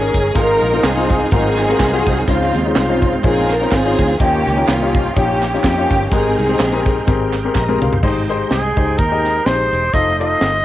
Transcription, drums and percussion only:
0.14 kick, closed hi-hat
0.36 kick, closed hi-hat, tambourine
0.62 closed hi-hat, tambourine
0.83 snare, clap, closed hi-hat, tambourine
1.10 kick, closed hi-hat, tambourine
1.31 kick, closed hi-hat, tambourine
1.58 snare, clap, closed hi-hat, tambourine
1.69 snare
1.79 kick, snare, clap, closed hi-hat, tambourine
2.06 kick, closed hi-hat, tambourine
2.28 kick, closed hi-hat, tambourine
2.54 closed hi-hat, tambourine
2.75 snare, clap, closed hi-hat, tambourine
3.01 kick, closed hi-hat, tambourine
3.23 kick, closed hi-hat, tambourine
3.50 snare, clap, closed hi-hat, tambourine
3.62 snare
3.71 kick, snare, clap, closed hi-hat, tambourine
3.97 kick, closed hi-hat, tambourine
4.20 kick, closed hi-hat, tambourine
4.46 closed hi-hat, tambourine
4.68 snare, clap, closed hi-hat, tambourine
4.95 kick, closed hi-hat, tambourine
5.16 kick, closed hi-hat, tambourine
5.42 snare, clap, closed hi-hat, tambourine
5.54 snare
5.64 kick, snare, clap, closed hi-hat, tambourine
5.90 kick, closed hi-hat, tambourine
6.11 kick, closed hi-hat, tambourine
6.38 closed hi-hat, tambourine
6.60 snare, clap, closed hi-hat, tambourine
6.85 kick, closed hi-hat, tambourine
7.07 kick, closed hi-hat, tambourine
7.33 snare, clap, closed hi-hat, tambourine
7.55 kick, snare, clap, tambourine
7.69 high tom
7.81 mid tom, tambourine
7.93 floor tom
8.03 kick, crash
8.30 closed hi-hat
8.51 snare, closed hi-hat
8.77 kick, closed hi-hat
8.98 kick, closed hi-hat
9.25 snare, closed hi-hat
9.46 snare, closed hi-hat
9.73 closed hi-hat
9.94 kick, closed hi-hat
10.21 closed hi-hat
10.41 snare, closed hi-hat

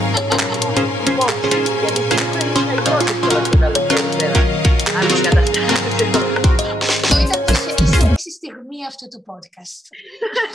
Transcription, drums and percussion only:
0.17 closed hi-hat
0.32 cross-stick, closed hi-hat
0.39 clap
0.54 closed hi-hat
0.62 closed hi-hat
0.77 closed hi-hat
1.07 closed hi-hat
1.21 closed hi-hat
1.29 clap, closed hi-hat
1.51 cross-stick, closed hi-hat
1.66 closed hi-hat
1.89 closed hi-hat
1.96 closed hi-hat
2.11 cross-stick, closed hi-hat
2.19 clap
2.33 closed hi-hat
2.41 closed hi-hat
2.56 closed hi-hat
2.78 cross-stick
2.86 closed hi-hat
3.00 closed hi-hat
3.08 clap, closed hi-hat
3.30 closed hi-hat
3.45 cross-stick, closed hi-hat
3.53 kick
3.75 closed hi-hat
3.90 cross-stick, closed hi-hat
3.98 clap
4.12 closed hi-hat
4.20 closed hi-hat
4.35 kick, closed hi-hat
4.65 kick, closed hi-hat
4.80 closed hi-hat
4.87 clap, closed hi-hat
5.10 cross-stick, closed hi-hat
5.24 closed hi-hat
5.32 kick
5.47 closed hi-hat
5.54 closed hi-hat
5.69 cross-stick, closed hi-hat
5.77 clap
5.91 closed hi-hat
5.99 closed hi-hat
6.14 closed hi-hat
6.36 cross-stick
6.44 kick, closed hi-hat
6.59 closed hi-hat
6.81 snare
6.89 snare
7.04 snare
7.11 kick, closed hi-hat, shaker
7.26 shaker
7.34 closed hi-hat
7.48 cross-stick, closed hi-hat, shaker
7.56 clap, closed hi-hat
7.71 shaker
7.78 closed hi-hat
7.93 kick, closed hi-hat, shaker
8.01 closed hi-hat, shaker

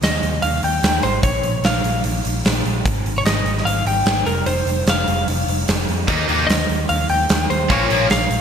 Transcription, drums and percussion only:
0.03 snare, open hi-hat
0.23 open hi-hat
0.42 open hi-hat
0.63 open hi-hat
0.83 snare, open hi-hat
1.03 open hi-hat
1.23 kick, open hi-hat
1.43 open hi-hat
1.64 snare, open hi-hat
1.84 open hi-hat
2.04 open hi-hat
2.25 open hi-hat
2.45 snare, open hi-hat
2.65 open hi-hat
2.86 kick, open hi-hat
3.06 open hi-hat
3.26 snare, open hi-hat
3.46 open hi-hat
3.58 snare
3.67 open hi-hat
3.87 open hi-hat
4.06 snare, open hi-hat
4.26 open hi-hat
4.46 open hi-hat
4.67 open hi-hat
4.87 snare, open hi-hat
5.08 open hi-hat
5.28 open hi-hat
5.48 open hi-hat
5.68 snare, open hi-hat
5.89 open hi-hat
6.08 kick, open hi-hat
6.29 open hi-hat
6.50 snare, open hi-hat
6.70 open hi-hat
6.89 open hi-hat
7.09 open hi-hat
7.29 snare, open hi-hat
7.50 open hi-hat
7.70 kick, open hi-hat
7.90 open hi-hat
8.10 snare, open hi-hat
8.31 open hi-hat

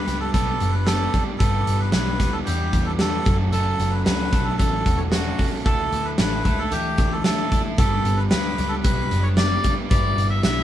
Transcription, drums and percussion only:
0.07 snare, closed hi-hat
0.34 kick, closed hi-hat
0.60 closed hi-hat
0.87 snare, closed hi-hat
1.14 kick, closed hi-hat
1.40 kick, closed hi-hat
1.67 closed hi-hat
1.92 snare, closed hi-hat
2.20 kick, snare, closed hi-hat
2.47 closed hi-hat
2.73 kick, closed hi-hat
2.99 snare, closed hi-hat
3.25 kick, closed hi-hat
3.53 closed hi-hat
3.80 closed hi-hat
4.06 snare, closed hi-hat
4.33 kick, closed hi-hat
4.59 kick, closed hi-hat
4.86 kick, closed hi-hat
5.12 snare, closed hi-hat
5.38 kick, open hi-hat
5.66 kick, closed hi-hat
5.92 closed hi-hat
6.18 snare, closed hi-hat
6.45 kick, closed hi-hat
6.72 closed hi-hat
6.98 kick, closed hi-hat
7.24 snare, closed hi-hat
7.52 kick, closed hi-hat
7.78 kick, closed hi-hat
8.05 closed hi-hat
8.31 snare, closed hi-hat
8.58 closed hi-hat
8.84 kick, closed hi-hat
9.11 closed hi-hat
9.37 snare, closed hi-hat
9.64 kick, closed hi-hat
9.91 kick, closed hi-hat
10.18 closed hi-hat
10.43 snare, closed hi-hat

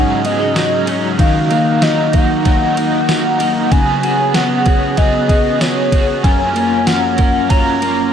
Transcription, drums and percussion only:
0.25 ride
0.56 snare, ride, tambourine
0.87 ride
1.19 kick, ride
1.51 ride
1.82 snare, ride, tambourine
2.13 kick, ride
2.45 kick, ride
2.77 ride
3.09 snare, ride, tambourine
3.40 ride
3.72 kick, ride
4.03 ride
4.34 snare, ride, tambourine
4.66 kick, ride
4.97 kick, ride
5.29 kick, ride
5.61 snare, ride, tambourine
5.92 kick, ride
6.24 kick, ride
6.56 ride
6.87 snare, ride, tambourine
7.18 kick, ride
7.50 kick, ride
7.82 ride

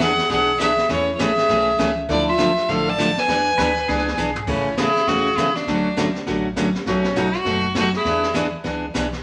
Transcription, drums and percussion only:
0.18 snare
0.30 brush sweep, kick, snare
0.59 kick, snare, hi-hat pedal
0.78 snare
0.89 brush sweep, kick, snare
1.19 kick, snare, hi-hat pedal
1.38 snare
1.49 brush sweep, kick, snare
1.79 kick, snare, hi-hat pedal
2.09 brush sweep, kick, snare
2.38 kick, snare, hi-hat pedal
2.57 snare
2.68 brush sweep, kick, snare
2.98 kick, snare, hi-hat pedal
3.17 snare
3.28 brush sweep, kick, snare
3.58 kick, snare, hi-hat pedal
3.77 snare
3.88 brush sweep, kick, snare
3.98 snare
4.08 snare
4.17 hi-hat pedal
4.36 floor tom
4.47 brush sweep, kick, snare, crash
4.77 kick, snare, hi-hat pedal
4.96 snare
5.07 brush sweep, kick, snare
5.37 kick, snare, hi-hat pedal
5.55 snare
5.67 brush sweep, kick, snare
5.97 kick, snare, hi-hat pedal
6.15 snare
6.26 brush sweep, kick, snare
6.56 kick, snare, hi-hat pedal
6.75 snare
6.86 brush sweep, kick, snare
7.04 snare
7.16 kick, snare, hi-hat pedal
7.33 snare
7.45 brush sweep, kick, snare
7.75 kick, snare, hi-hat pedal
7.93 snare
8.05 brush sweep, kick, snare
8.23 snare
8.34 kick, snare, hi-hat pedal
8.64 brush sweep, kick, snare
8.94 kick, snare, hi-hat pedal
9.13 snare

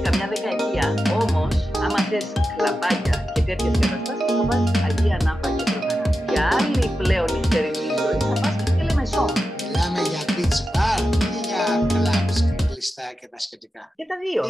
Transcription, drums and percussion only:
0.05 kick, closed hi-hat
0.13 snare, closed hi-hat
0.36 closed hi-hat
0.59 closed hi-hat
0.82 closed hi-hat
0.98 closed hi-hat
1.06 snare
1.21 cross-stick, closed hi-hat
1.29 cross-stick, closed hi-hat
1.51 kick, closed hi-hat
1.75 closed hi-hat
1.90 closed hi-hat
1.98 snare, closed hi-hat
2.21 closed hi-hat
2.36 kick
2.44 closed hi-hat
2.60 cross-stick
2.67 closed hi-hat
2.83 closed hi-hat
2.90 snare
3.05 kick, closed hi-hat
3.13 cross-stick, closed hi-hat
3.36 kick, closed hi-hat
3.60 closed hi-hat
3.75 kick, closed hi-hat
3.83 snare, closed hi-hat
4.06 closed hi-hat
4.29 closed hi-hat
4.52 closed hi-hat
4.67 closed hi-hat
4.75 snare
4.90 cross-stick, closed hi-hat
4.98 cross-stick, closed hi-hat
5.21 kick, closed hi-hat
5.44 cross-stick, closed hi-hat
5.59 closed hi-hat
5.67 snare, closed hi-hat
5.90 closed hi-hat
6.05 kick
6.13 closed hi-hat
6.29 cross-stick
6.36 closed hi-hat
6.52 closed hi-hat
6.59 snare
6.75 kick, closed hi-hat
6.82 cross-stick, closed hi-hat
7.05 kick, closed hi-hat
7.28 closed hi-hat
7.44 kick, closed hi-hat
7.52 snare, closed hi-hat
7.75 closed hi-hat
7.98 closed hi-hat
8.21 closed hi-hat
8.36 closed hi-hat
8.44 snare
8.59 cross-stick, closed hi-hat
8.67 cross-stick, closed hi-hat
8.90 kick, closed hi-hat
9.13 closed hi-hat
9.29 closed hi-hat
9.36 snare, closed hi-hat
9.59 closed hi-hat
9.75 kick
9.82 closed hi-hat
9.98 cross-stick
10.05 closed hi-hat
10.21 closed hi-hat
10.29 snare
10.44 kick, closed hi-hat
10.52 cross-stick, closed hi-hat
10.74 kick, closed hi-hat
10.98 closed hi-hat
11.13 kick, closed hi-hat
11.21 snare, closed hi-hat
11.44 closed hi-hat
11.67 closed hi-hat
11.90 closed hi-hat
12.06 closed hi-hat
12.13 snare
12.29 cross-stick, closed hi-hat
12.36 cross-stick, closed hi-hat
12.59 kick, closed hi-hat

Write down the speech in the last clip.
καμιά δεκαετία. Όμως, άμα θες κλαμπάκια και τέτοιες καταστάσεις, θα πας Αγία Νάπα και Πρωταρά. Για άλλη πλέον νυχτερινής ζωής θα πας και Λεμεσό. Μιλάμε για beach bar ή για clubs και κλειστά και τα σχετικά; Και τα δύο.